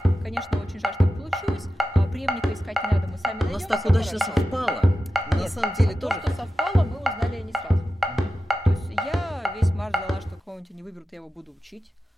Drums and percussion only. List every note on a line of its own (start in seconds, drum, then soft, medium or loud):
0.05 bodhran medium
0.22 bodhran soft
0.37 bodhran medium
0.53 bodhran medium
0.68 bodhran soft
0.85 bodhran medium
1.00 bodhran medium
1.17 bodhran soft
1.33 bodhran medium
1.48 bodhran medium
1.64 bodhran soft
1.80 bodhran medium
1.96 bodhran medium
2.13 bodhran soft
2.28 bodhran medium
2.44 bodhran medium
2.61 bodhran soft
2.76 bodhran medium
2.84 bodhran medium
2.92 bodhran medium
3.08 bodhran soft
3.25 bodhran medium
3.41 bodhran medium
3.57 bodhran soft
3.73 bodhran medium
3.89 bodhran medium
4.05 bodhran soft
4.21 bodhran medium
4.37 bodhran loud
4.53 bodhran soft
4.68 bodhran medium
4.83 bodhran medium
5.00 bodhran soft
5.16 bodhran medium
5.32 bodhran medium
5.48 bodhran soft
5.63 bodhran medium
5.80 bodhran medium
5.95 bodhran soft
6.11 bodhran medium
6.27 bodhran medium
6.43 bodhran soft
6.59 bodhran medium
6.67 bodhran medium
6.75 bodhran medium
6.91 bodhran soft
7.06 bodhran medium
7.22 bodhran medium
7.39 bodhran soft
7.55 bodhran medium
7.70 bodhran medium
7.87 bodhran soft
8.03 bodhran medium
8.18 bodhran medium
8.35 bodhran soft
8.50 bodhran medium
8.66 bodhran medium
8.82 bodhran soft
8.98 bodhran medium
9.14 bodhran medium
9.30 bodhran soft
9.45 bodhran medium
9.62 bodhran medium
9.79 bodhran soft
9.94 bodhran medium
10.09 bodhran medium
10.26 bodhran soft